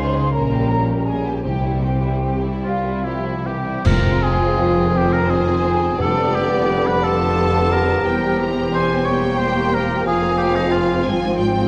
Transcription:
Already playing: double bass section C#2, cello section C#3, french horn section G#3 D#4, violin section C#4 F4 G#4, viola section C5, flute section C6
0.15 violin section G#3 F4 G#4
0.32 double bass section A#1, cello section A#2, french horn section G3 C#4, violin section A#3 C#4 A#4, viola section A#4, flute section A#5
0.51 violin section G3 A#3 G4
0.70 violin section A#3 C#4 A#4
0.87 violin section G3 A#3 G4
1.05 violin section A#3 C#4 A#4, viola section G#4, flute section G#5
1.25 violin section G3 A#3 G4
1.43 double bass section C2, cello section C3, timpani C3, french horn section E3 C4, violin section C4 G4, viola section G4, flute section G5
1.64 violin section G3 E4
1.84 violin section C4 G4
2.03 violin section G3 E4
2.23 violin section C4 G4
2.44 violin section G3 E4
2.64 double bass section C2, cello section C3, french horn section G3, violin section C4 G4, oboe F4, flute section F5
2.84 violin section G3 E4
3.04 french horn section F3, violin section C4 G4, oboe E4, flute section E5
3.25 violin section G3 E4
3.45 french horn section E3, violin section C4 G4, oboe G4, flute section G5
3.67 violin section G3 E4
3.85 double bass section F1, timpani F2, cello section F2, viola section F3 G#3, bassoon C4, violin section C4 F4, clarinet F4, oboe A#4, flute section A#5, concert bass drum, crash
4.22 oboe G#4, flute section G#5
4.58 french horn section F3 C4
4.94 viola section D#3 C4, violin section C4 G#4 C5, oboe G4, flute section G5
5.13 oboe A#4, flute section A#5
5.29 oboe G#4, flute section G#5
5.64 french horn section F3 C4
5.98 double bass section F1, timpani F2, cello section F2, viola section D3 G3, bassoon B3, violin section B3 D4 D5, clarinet G4, oboe A4, flute section A5
6.33 oboe G4, flute section G5
6.67 french horn section G3 B3
6.84 oboe B4, flute section B5
7.01 viola section D3, violin section D4 F4 A5, oboe A4, flute section A5
7.68 french horn section G3 B3, oboe A#4, flute section A#5
8.04 double bass section E1, cello section E2, viola section G3, bassoon C4, violin section C4 G4 G5, clarinet G4
8.39 viola section E3, violin section A#5
8.72 viola section E3, french horn section G3 C4, oboe C5, violin section G#5, flute section C6
9.05 viola section G3 A#3, violin section A#3 G4 G5, oboe C#5, flute section C#6
9.38 oboe C5, flute section C6
9.72 french horn section G3 C4, oboe A#4, flute section A#5
10.05 double bass section F1, cello section F2, viola section F3, bassoon C4, violin section C4 G#4 F5, clarinet F4, oboe G#4, flute section G#5
10.37 oboe G4, flute section G5
10.55 oboe D#4, flute section D#5
10.71 french horn section F3 C4, oboe F4, flute section F5
11.04 double bass section G#1, cello section G#2, viola section C4, violin section F4 G#5
11.37 violin section F4 G5

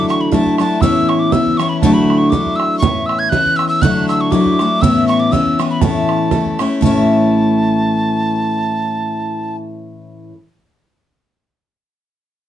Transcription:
Already playing: steel-string acoustic guitar D3 F#3 A3 D4 E4
0.09 tin whistle C#6, bodhran
0.21 tin whistle B5
0.31 steel-string acoustic guitar F#3 A3 D4 E4, tin whistle A5, bodhran
0.46 bodhran
0.58 steel-string acoustic guitar F#3 A3 D4 E4, tin whistle A5, bodhran
0.81 steel-string acoustic guitar A2 E3 B3 C#4 E4, tin whistle E6, bodhran
1.09 tin whistle C#6, bodhran
1.19 tin whistle D6
1.32 steel-string acoustic guitar E3 B3 C#4 E4, tin whistle E6, bodhran
1.46 bodhran
1.57 steel-string acoustic guitar E3 B3 C#4, tin whistle C#6, bodhran
1.61 steel-string acoustic guitar E4
1.69 tin whistle B5
1.81 steel-string acoustic guitar D3 F#3 A3 D4, tin whistle A5, bodhran
1.85 steel-string acoustic guitar E4
1.94 tin whistle B5
2.10 bodhran
2.18 tin whistle C#6
2.30 steel-string acoustic guitar F#3 A3 D4, tin whistle D6, bodhran
2.34 steel-string acoustic guitar E4
2.46 bodhran
2.56 tin whistle E6, bodhran
2.79 steel-string acoustic guitar A2 E3 B3, tin whistle C#6, bodhran
2.83 steel-string acoustic guitar C#4 E4
3.06 tin whistle E6, bodhran
3.19 tin whistle G#6
3.29 steel-string acoustic guitar E3 B3 C#4, tin whistle F#6, bodhran
3.34 steel-string acoustic guitar E4
3.45 bodhran
3.56 tin whistle E6, bodhran
3.69 tin whistle E6
3.82 steel-string acoustic guitar D3 F#3 A3 D4 E4, tin whistle F#6, bodhran
4.09 tin whistle E6, bodhran
4.21 tin whistle C#6
4.31 steel-string acoustic guitar F#3 A3 D4 E4, tin whistle D6, bodhran
4.46 bodhran
4.59 steel-string acoustic guitar F#3 A3 D4 E4, bodhran
4.82 steel-string acoustic guitar A2 E3 B3 C#4 E4, tin whistle E6, bodhran
5.08 tin whistle C#6, bodhran
5.20 tin whistle D6
5.32 steel-string acoustic guitar E3 B3 C#4 E4, tin whistle E6, bodhran
5.46 bodhran
5.59 steel-string acoustic guitar E3 B3 C#4 E4, bodhran
5.71 tin whistle B5
5.81 steel-string acoustic guitar A2 E3 A3 C#4 E4, tin whistle A5, bodhran
6.09 bodhran
6.31 steel-string acoustic guitar E3 A3 C#4 E4, bodhran
6.46 bodhran
6.59 steel-string acoustic guitar E3 A3 C#4 E4, bodhran
6.81 steel-string acoustic guitar A2 E3 A3, tin whistle A5, bodhran
6.85 steel-string acoustic guitar C#4 E4

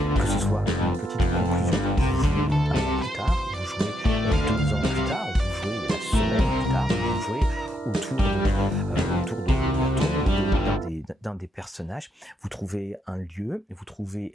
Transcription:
Already playing: picked electric bass D2, overdriven electric guitar D3, tonewheel organ B3 F4 A4
0.16 picked electric bass G1, overdriven electric guitar G2, kick, open hi-hat
0.41 picked electric bass G1, overdriven electric guitar G2, open hi-hat
0.67 picked electric bass F1, overdriven electric guitar F2, snare, open hi-hat
0.94 open hi-hat
1.20 picked electric bass F1, overdriven electric guitar F2, kick, open hi-hat
1.45 open hi-hat
1.71 picked electric bass G1, overdriven electric guitar G2, snare, open hi-hat
1.97 picked electric bass C2, overdriven electric guitar C3, kick, open hi-hat
2.23 picked electric bass D2, overdriven electric guitar D3, tonewheel organ C#4 F4 G4, kick, open hi-hat
2.39 tonewheel organ E3 C4 F#4
2.49 picked electric bass D2, overdriven electric guitar D3, lead electric guitar A4, open hi-hat
2.74 picked electric bass C2, overdriven electric guitar C3, snare, open hi-hat
3.02 lead electric guitar C5, open hi-hat
3.28 kick, open hi-hat
3.54 lead electric guitar D5, open hi-hat
3.79 snare, open hi-hat
4.05 picked electric bass A2, overdriven electric guitar A3, lead electric guitar D5, kick, open hi-hat
4.31 picked electric bass D2, overdriven electric guitar D3, lead electric guitar F5, kick, open hi-hat
4.57 picked electric bass D2, overdriven electric guitar D3, open hi-hat
4.83 picked electric bass C2, overdriven electric guitar C3, lead electric guitar F5, snare, open hi-hat
5.06 lead electric guitar F5, open hi-hat
5.12 lead electric guitar F#5
5.35 kick, open hi-hat
5.40 lead electric guitar D5
5.62 lead electric guitar D5, open hi-hat
5.88 lead electric guitar C5, snare, open hi-hat
6.13 picked electric bass A2, overdriven electric guitar A3, lead electric guitar A#4, kick, open hi-hat
6.37 picked electric bass C2, overdriven electric guitar C3, tonewheel organ D4 E4 A#4, kick, open hi-hat
6.64 picked electric bass C2, overdriven electric guitar C3, open hi-hat
6.89 picked electric bass A#1, overdriven electric guitar A#2, snare, open hi-hat
7.15 open hi-hat
7.42 kick, open hi-hat
7.67 open hi-hat
7.93 snare, open hi-hat
8.19 picked electric bass G2, overdriven electric guitar G3, kick, open hi-hat
8.43 picked electric bass G1, overdriven electric guitar G2, tonewheel organ C4 F#4 A#4, kick, open hi-hat
8.58 tonewheel organ B3 F4 A4
8.71 picked electric bass G1, overdriven electric guitar G2, open hi-hat
8.96 picked electric bass F1, overdriven electric guitar F2, snare, open hi-hat
9.23 open hi-hat
9.46 picked electric bass C2, overdriven electric guitar C3, tonewheel organ C4 E4 F#4, kick, open hi-hat
9.74 open hi-hat
10.00 picked electric bass D2, overdriven electric guitar D3, snare, open hi-hat
10.26 picked electric bass G2, overdriven electric guitar G3, kick, open hi-hat
10.51 picked electric bass G1, overdriven electric guitar G2 D3 G3, tonewheel organ B3 E4 F4 A4, kick

